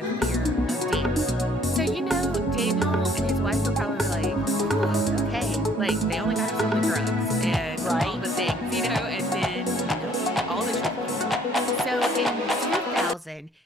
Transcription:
0.00 B3 C#4 D#4 F#4 C#5
0.11 B3
0.22 B1 B3, cross-stick, open hi-hat
0.34 B3, closed hi-hat
0.45 D#4, closed hi-hat
0.58 B1 B3
0.69 B3, open hi-hat
0.81 F#4, closed hi-hat
0.92 F#1 B3, cross-stick, closed hi-hat
1.05 B3, cross-stick
1.16 D#4, open hi-hat
1.28 B1 B3, closed hi-hat
1.40 B3, closed hi-hat
1.63 F#1 B3, open hi-hat
1.76 B3, closed hi-hat
1.87 F#3 A3 A4 C#5, closed hi-hat
1.99 C#4
2.11 F#1 C#4, cross-stick, open hi-hat
2.23 C#4, closed hi-hat
2.34 G#4, closed hi-hat
2.47 F#1 C#4
2.58 C#4, open hi-hat
2.70 A4, closed hi-hat
2.82 F#2 C#4, cross-stick, closed hi-hat
2.94 C#4, cross-stick
3.05 F#4, open hi-hat
3.18 F#1 C#4, closed hi-hat
3.29 C#4, closed hi-hat
3.52 G#1 C#4, open hi-hat
3.65 C#4, closed hi-hat
3.76 G#3 D#4 E4 G#4, closed hi-hat
3.89 C#4
4.00 G#1 C#4, cross-stick, open hi-hat
4.12 C#4, closed hi-hat
4.23 F#4, closed hi-hat
4.36 G#1 C#4
4.47 C#4, open hi-hat
4.59 G#4, closed hi-hat
4.71 G#2 C#4, cross-stick, closed hi-hat
4.83 C#4, cross-stick
4.94 E4, open hi-hat
5.07 G#1 C#4, closed hi-hat
5.18 C#4, closed hi-hat
5.41 A1 C#4, open hi-hat
5.54 C#4, closed hi-hat
5.65 A3 B3 E4 A4 B4 E5, closed hi-hat
5.77 A3
5.89 A1 A3, cross-stick, open hi-hat
6.01 A3, closed hi-hat
6.12 G#4, closed hi-hat
6.25 A1 A3
6.36 A3, open hi-hat
6.48 F#4, closed hi-hat
6.59 A2 A3, cross-stick, closed hi-hat
6.72 A3, cross-stick
6.83 E4, open hi-hat
6.95 A1 A3, closed hi-hat
7.07 A3, closed hi-hat
7.30 B1 A3, open hi-hat
7.43 A3, closed hi-hat
7.54 C#4 D#4 F#4 C#5, kick, clap, closed hi-hat, riser
7.66 B3
7.77 B1 B3, open hi-hat
7.90 B3, closed hi-hat
8.01 D#4, kick, clap, closed hi-hat
8.14 B1 B3
8.25 B3, open hi-hat
8.37 F#4, closed hi-hat
8.48 F#1 F#4, kick, clap, closed hi-hat
8.61 B3
8.72 B3, open hi-hat
8.84 B1 B3, closed hi-hat
8.96 D#4, kick, clap, closed hi-hat
9.08 B3
9.19 F#1 B3, open hi-hat
9.32 F#4, closed hi-hat
9.43 F#3 A3 F#4 A4, kick, clap, closed hi-hat
9.55 B3
9.66 F#1 B3, open hi-hat
9.79 B3, closed hi-hat
9.90 D#4, kick, clap, closed hi-hat
10.03 F#1 B3
10.14 B3, open hi-hat
10.26 F#4, closed hi-hat
10.37 F#2 F#4, kick, clap, closed hi-hat
10.50 B3
10.61 B3, open hi-hat
10.73 F#1 B3, closed hi-hat
10.85 D#4, kick, clap, closed hi-hat
10.97 B3
11.08 G#1 B3, open hi-hat
11.21 F#4, closed hi-hat
11.32 G#3 D#4 E4 F#4 C#5, kick, clap, closed hi-hat
11.44 B3
11.56 G#1 B3, clap, open hi-hat
11.68 B3, closed hi-hat
11.79 F#4, kick, clap, closed hi-hat
11.91 G#1 B3
12.03 B3, clap, open hi-hat
12.15 B3, closed hi-hat
12.26 G#2 F#4, kick, clap, closed hi-hat
12.39 B3
12.50 B3, clap, open hi-hat
12.62 G#1 B3, closed hi-hat
12.74 F#4, kick, clap, closed hi-hat
12.86 B3
12.97 A1 B3, clap, open hi-hat
13.10 B3, closed hi-hat

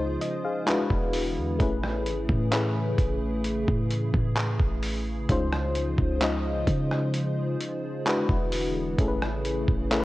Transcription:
Already playing: C#2 C#3 F3 G#3 C#4 F4 G#4 C5 D#5
0.00 D#4 C5
0.22 D#5, closed hi-hat
0.45 G#4 F5
0.66 D3 E3 G#3 B3 D4 E4 F#4 B4, clap, closed hi-hat
0.90 E1, kick
1.13 open hi-hat
1.37 E2
1.59 A1 C#3 A3 C#4 E4 G#4 B4, kick, closed hi-hat
1.83 cross-stick
2.06 G#1, closed hi-hat
2.29 A2, kick
2.51 A3 C#4 E4 G#4 B4, clap, closed hi-hat
2.98 A1, kick, closed hi-hat
3.44 closed hi-hat
3.68 A2, kick
3.91 closed hi-hat
4.14 A2, kick
4.37 clap, closed hi-hat
4.60 A1, kick
4.83 open hi-hat
5.29 C#2 F3 G#3 C#4 D#4 F4 C5, kick, closed hi-hat
5.52 cross-stick
5.75 closed hi-hat
5.98 C#2, kick
6.21 G#3 C#4 D#4 F4 D#5, clap, closed hi-hat
6.67 C#3, kick, closed hi-hat
6.91 cross-stick
7.14 closed hi-hat
7.60 closed hi-hat
8.06 D3 E3 G#3 B3 D4 E4 F#4 B4, clap, closed hi-hat
8.29 E1, kick
8.52 open hi-hat
8.98 A1 C#3 A3 C#4 E4 G#4 A4, kick, closed hi-hat
9.08 B4
9.22 cross-stick
9.45 closed hi-hat
9.68 A1, kick
9.90 A3 C#4 E4 G#4 A#4, clap, closed hi-hat
10.00 B4

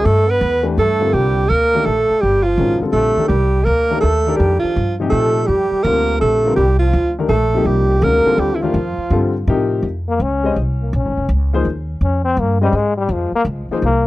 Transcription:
0.03 G2 A3 A4
0.28 B3 B4
0.41 E2
0.63 E3 A3 D4 G4 B4
0.78 G2 A3 A4
1.00 D3 G3 C4 F4 A#4
1.13 C2 G3 G4
1.49 D2 A#3 A#4
1.74 D#3 A3 D4 G4 A#4
1.85 A#1 A3 A4
2.10 muted upright bass stroke
2.21 G1 G3 G4
2.43 F3 F4
2.58 A1 D#3 G#3 C#4 F#4 A#4
2.80 D3 G3 C4 F4 A4, muted upright bass stroke
2.92 A#1 A3 A4
3.17 D#3 A3 D4 G4 A#4, muted upright bass stroke
3.28 C2 G3 G4
3.64 D2 A#3 A#4
3.91 D#3 A3 D4 G4 A#4
4.00 D#2 A3 A4
4.27 D#3 D4 G4 A4 A#4
4.36 F2 G3 G4
4.59 F3 F4
4.64 muted upright bass stroke
4.76 G2
5.00 A#2 C3 F3 D#4 G4
5.10 A#2 A3 A4
5.46 F2 G3 G4
5.72 muted upright bass stroke
5.83 D2 D3 G3 A#3 C4 F4 A#4
6.20 A#1 A3 A4
6.45 D3 G3 C4 F4 A#4
6.56 C2 G3 G4
6.79 F3 F4
6.93 D2
7.19 D#3 A3 D4 G4 A#4
7.28 A#1 A3 A4
7.54 C3 F3 A#3 D#4 G4
7.63 C2 G3 G4
8.01 D2 D#3 G#3 A#3 C#4 F#4 A#4
8.26 D3 G3 C4 F4 A4, muted upright bass stroke
8.37 D#2 G3 G4
8.53 E3 E4
8.60 D#3 F3 A3 D4 F4 G4
8.64 A#4
8.74 F2
8.98 muted upright bass stroke
9.10 G2 D3 G3 C4 F4 A4
9.47 A2 C3 F3 D#4 G4 A#4
9.83 F2
10.08 A#3
10.20 C#2 C#4
10.43 G#3 C#4 G4 C5 D#5
10.56 C2
10.82 A#3
10.93 A#1 C#4
11.05 G#1
11.17 F1
11.29 C#2
11.53 F3 A#3 D#4 G#4 C5
11.65 D#2
12.01 F2 C#4
12.25 C4
12.37 G2 A#3
12.61 G3 G#3 C#4 G4 C5 D#5
12.73 G#2 G#3
12.98 G3
13.09 F2 F3
13.32 A#3, muted upright bass stroke
13.45 C#2
13.69 F3 A#3 D#4 G#4 C5, muted upright bass stroke
13.82 C2 A#3

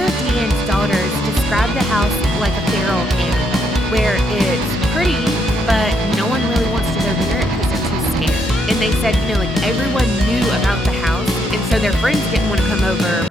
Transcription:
Already playing: D3 A3 E4
0.06 D2 D3 A3 D4 D5, snare, crash
0.28 D2 D3 A3 D4 B4, kick, crash
0.50 D2 D3 A3 D4, kick, crash
0.72 D2 D3 A3 D4, kick, crash
0.93 D2 D3 A3 D4, snare, crash
1.15 D2 D3 A3 D4, crash
1.35 E1 E2 B2 E3 B3 F#4 C#5, kick, crash
1.58 B1 E2 B2 E3 B4, kick, crash
1.80 E1 E2 B2 E3, snare, crash
2.02 E1 E2 B2 E3, kick, crash
2.23 D2 E2 B2 E3 E5, kick, crash
2.45 E1 E2 B2 E3, kick, crash
2.67 A1 E2 B2 E3 D#5, snare, crash
2.88 B1 B2 F#3 B3 C#5, crash
3.10 B1 B2 F#3 B3 C#5, kick, crash
3.31 B1 B2 F#3 B3 D#5, kick, crash
3.53 B1 B2 F#3 B3 D#5, snare, crash
3.75 B1 B2 F#3 B3 B4, kick, crash
3.95 B1 B2 F#3 B3, kick, crash
4.17 B1 B2 F#3 B3, kick, crash
4.39 B1 B2 F#3 B3, snare, crash
4.61 G#1 B2 F#3 B3, crash
4.82 A1 A2 E3 A3 E4 B4 C#5, kick, crash
5.03 E2 A2 E3 A3 B4, kick, crash
5.26 A1 A2 E3 A3, snare, crash
5.48 A1 A2 E3 A3, kick, crash
5.69 F#2 A2 E3 A3 E5, kick, crash
5.91 A1 A2 E3 A3, kick, crash
6.12 A2 E3 A3 C#5, snare, crash
6.33 D#2 A2 E3 A3 E5, crash
6.56 E1 E2 B2 E3 B3 F#4, kick, snare
6.77 E1 E2 B2 E3, kick
6.88 high tom
6.99 E1 E2 B2 E3, snare
7.20 E1 E2 B2 E3, snare
7.31 kick
7.41 E1 E2 B2 E3, kick, mid tom
7.63 E1 E2 B2 E3, kick
7.74 snare
7.85 E1 E2 B2 E3, floor tom
8.05 E1 E2 B2 E3, floor tom
8.17 floor tom
8.27 E1 E2 B2 E3 B3 F#4 C#5, kick, crash
8.49 B1 E2 B2 E3 B4, kick, crash
8.70 E1 E2 B2 E3, snare, crash
8.92 E1 E2 B2 E3, kick, crash
9.12 D2 E2 B2 E3 E5, kick, crash
9.35 E1 E2 B2 E3, kick, crash
9.55 A#1 E2 B2 E3 D#5, snare, crash
9.77 B1 B2 F#3 B3 C#5, crash
9.97 B1 B2 F#3 B3 C#5, kick, crash
10.19 B1 B2 F#3 B3 D#5, kick, crash
10.42 B1 B2 F#3 B3 D#5, snare, crash
10.63 B1 B2 F#3 B3 B4, kick, crash
10.85 B1 B2 F#3 B3, kick, crash
11.07 B1 B2 F#3 B3, kick, crash
11.22 A4
11.28 B1 B2 F#3 B3, snare, crash
11.50 B1 B2 F#3 B3, crash
11.71 A1 A2 E3 A3 E4 B4 C#5, kick, crash
11.92 E2 A2 E3 A3 E5, kick, crash
12.14 A1 A2 E3 A3, snare, crash
12.35 A1 A2 E3 A3, kick, crash
12.57 F#2 A2 E3 A3 B4, kick, crash
12.79 A1 A2 E3 A3, kick, crash
13.00 A2 E3 A3 C#5, snare, crash
13.22 F#2 A2 E3 A3, crash

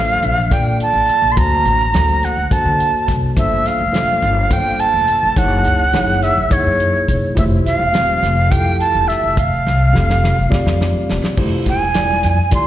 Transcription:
Already playing: A1 A#3 D4 F4 A4 C5 F5
0.23 A#1, closed hi-hat
0.51 A#2 A#3 D4 F4 A4 D5 G5, kick, snare, closed hi-hat
0.80 A5, closed hi-hat
0.93 A1
1.09 closed hi-hat
1.22 A#1
1.32 C6
1.36 D2 A3 A#3 D4 F#4 C5 A#5, kick, closed hi-hat
1.65 A1, closed hi-hat
1.93 D2 A#3 D4 F#4 A4 C5, snare, closed hi-hat
2.23 F#5, snare, closed hi-hat
2.37 D2
2.50 A#3 D4 F#4 A4 C5 A5, kick, closed hi-hat
2.65 D3
2.80 closed hi-hat
3.08 C2, kick, snare, closed hi-hat
3.23 muted upright bass stroke
3.36 G1 A#3 D4 F4 A4 C5 E5, kick, closed hi-hat
3.66 F5, muted upright bass stroke, snare, closed hi-hat
3.81 F1
3.92 A#3 D4 F4 A4 C5, snare, closed hi-hat
4.22 G1, closed hi-hat
4.50 G2 A#3 D4 F4 A4 C5 G5, kick, closed hi-hat
4.79 A5, closed hi-hat
4.94 F1
5.08 closed hi-hat
5.23 G1
5.36 F#1 A#3 D#4 E4 G#4 C#5 F#5, kick, closed hi-hat
5.65 C#2, closed hi-hat
5.93 F#1 A#3 D#4 E4 G#4 C#5, snare, closed hi-hat
6.22 E5, snare, closed hi-hat
6.38 F#1
6.50 A#3 D#4 E4 G#4 C#5, muted upright bass stroke, kick, closed hi-hat
6.66 F#2
6.80 closed hi-hat
7.08 E1, kick, closed hi-hat
7.23 muted upright bass stroke
7.35 F1 A3 E4 F4 G4 C5 E5, kick, closed hi-hat
7.66 F5, muted upright bass stroke, snare, closed hi-hat
7.79 E1
7.93 A3 C4 F4 G4 C5, snare, closed hi-hat
8.23 F1, snare, closed hi-hat
8.50 A3 E4 F4 G4 A4 G5, kick, closed hi-hat
8.80 A5, closed hi-hat
8.95 E1
9.08 E5, snare, closed hi-hat
9.24 F1
9.37 F5, kick, closed hi-hat
9.67 C2, snare
9.93 F1 A3 C4 F4 G4 A4, snare
10.10 snare
10.24 snare
10.38 F1
10.49 A3 C4 F4 G4 D5, kick, snare
10.66 F2, snare
10.81 snare
11.09 E1, snare
11.24 muted upright bass stroke, snare
11.37 F1 A3 E4 F4 G4 C5, kick, crash
11.66 E1 G#5, kick, snare, closed hi-hat
11.94 G3 A3 E4 F4 D5, snare, closed hi-hat
12.23 F2, snare, closed hi-hat
12.51 A3 E4 F4 G4 D5 C6, muted upright bass stroke, kick, snare, closed hi-hat

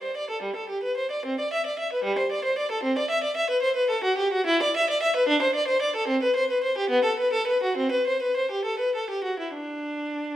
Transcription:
0.03 C5
0.17 D5
0.30 A4
0.42 G3
0.56 A4
0.69 G4
0.83 B4
0.97 C5
1.11 D5
1.25 C4
1.40 D5
1.53 E5
1.66 D5
1.79 E5
1.93 B4
2.04 G3
2.18 C5
2.32 D5
2.44 C5
2.58 D5
2.71 A4
2.83 C4
2.98 D5
3.10 E5
3.24 D5
3.37 E5
3.50 B4
3.62 C5
3.76 B4
3.90 A4
4.04 F#4
4.18 G4
4.33 F#4
4.46 E4
4.62 D5
4.77 E5
4.90 D5
5.03 E5
5.16 B4
5.28 D4
5.42 C5
5.55 D5
5.67 C5
5.82 D5
5.96 A4
6.08 C4
6.22 B4
6.36 C5
6.50 B4
6.63 C5
6.78 G4
6.89 B3
7.05 A4
7.19 B4
7.33 A4
7.47 B4
7.63 F#4
7.77 C4
7.91 B4
8.07 C5
8.22 B4
8.36 C5
8.51 G4
8.65 A4
8.79 B4
8.95 A4
9.10 G4
9.24 F#4
9.39 E4
9.54 D4

